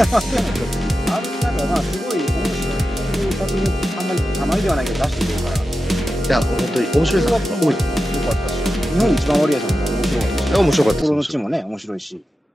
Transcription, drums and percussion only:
0.04 kick, closed hi-hat, crash, ride
0.21 closed hi-hat, ride
0.38 snare, closed hi-hat, ride
0.47 snare
0.55 snare, closed hi-hat, ride
0.73 closed hi-hat, ride
0.81 snare
0.90 kick, closed hi-hat, ride
1.07 snare, closed hi-hat, ride
1.16 snare
1.24 snare, closed hi-hat, ride
1.33 snare
1.42 kick, closed hi-hat, ride
1.59 closed hi-hat, ride
1.76 snare, closed hi-hat, open hi-hat
1.93 closed hi-hat, ride
2.11 closed hi-hat, ride
2.19 snare
2.28 kick, closed hi-hat, ride
2.45 snare, closed hi-hat, ride
2.54 snare
2.62 closed hi-hat, ride
2.71 snare
2.80 kick, closed hi-hat, ride
2.97 closed hi-hat, ride
3.14 snare, closed hi-hat, ride
3.23 snare
3.31 snare, closed hi-hat, ride
3.48 closed hi-hat, ride
3.57 snare
3.66 kick, closed hi-hat, ride
3.83 snare, closed hi-hat, ride
3.92 snare
4.00 snare, closed hi-hat, ride
4.09 snare
4.17 kick, closed hi-hat, ride
4.35 closed hi-hat, ride
4.52 snare, closed hi-hat, open hi-hat
4.69 kick, closed hi-hat, ride
4.86 snare, closed hi-hat, ride
4.95 snare, ride
5.04 kick, snare, closed hi-hat, ride
5.12 snare, ride
5.21 snare, closed hi-hat, ride
5.30 snare, ride
5.38 closed hi-hat, ride
5.47 snare
5.55 kick, closed hi-hat, ride
5.73 closed hi-hat, ride
5.90 snare, closed hi-hat, ride
5.99 snare
6.07 snare, closed hi-hat, ride
6.24 closed hi-hat, ride
6.33 snare
6.42 kick, closed hi-hat, ride
6.59 snare, closed hi-hat, ride
6.68 snare
6.76 snare, closed hi-hat, ride
6.85 snare
6.93 kick, closed hi-hat, ride
7.11 closed hi-hat, ride
7.28 snare, closed hi-hat, open hi-hat
7.45 closed hi-hat, ride
7.62 closed hi-hat, ride
7.71 snare
7.80 kick, closed hi-hat, ride
7.97 snare, closed hi-hat, ride
8.06 snare
8.14 closed hi-hat, ride
8.23 snare
8.31 kick, closed hi-hat, ride
8.49 closed hi-hat, ride
8.66 snare, closed hi-hat, ride
8.74 snare
8.83 snare, closed hi-hat, ride
9.00 closed hi-hat, ride
9.09 snare
9.17 kick, snare, closed hi-hat, ride
9.26 snare, ride
9.30 snare, ride
9.35 snare, closed hi-hat, ride
9.43 snare
9.52 snare, closed hi-hat, ride
9.61 snare
9.69 kick, closed hi-hat, ride
9.86 closed hi-hat, ride
10.04 snare, closed hi-hat, open hi-hat
10.12 snare
10.21 kick, snare, closed hi-hat, ride
10.30 snare
10.38 snare, closed hi-hat, ride
10.47 snare, ride
10.55 kick, snare, closed hi-hat, ride
10.73 snare, closed hi-hat, ride
10.81 snare
10.90 closed hi-hat, ride

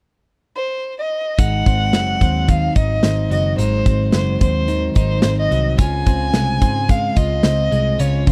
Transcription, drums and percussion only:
1.39 kick, closed hi-hat
1.66 kick, closed hi-hat
1.93 snare, closed hi-hat
2.21 kick, closed hi-hat
2.48 kick, closed hi-hat
2.76 kick, closed hi-hat
3.03 snare, closed hi-hat
3.31 closed hi-hat
3.59 closed hi-hat
3.86 kick, closed hi-hat
4.12 snare, closed hi-hat
4.41 kick, closed hi-hat
4.68 closed hi-hat
4.95 kick, closed hi-hat
5.22 snare, closed hi-hat
5.52 closed hi-hat
5.78 kick, closed hi-hat
6.06 kick, closed hi-hat
6.34 snare, closed hi-hat
6.61 kick, closed hi-hat
6.89 kick, closed hi-hat
7.16 kick, closed hi-hat
7.43 snare, closed hi-hat
7.72 closed hi-hat
7.99 closed hi-hat
8.27 kick, closed hi-hat

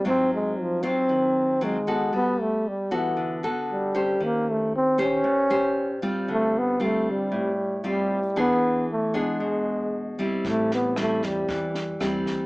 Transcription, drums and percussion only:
10.45 kick, snare
10.71 snare
10.96 cross-stick, snare
11.23 kick, snare
11.49 kick, snare
11.75 snare
12.01 cross-stick, snare
12.26 kick, snare

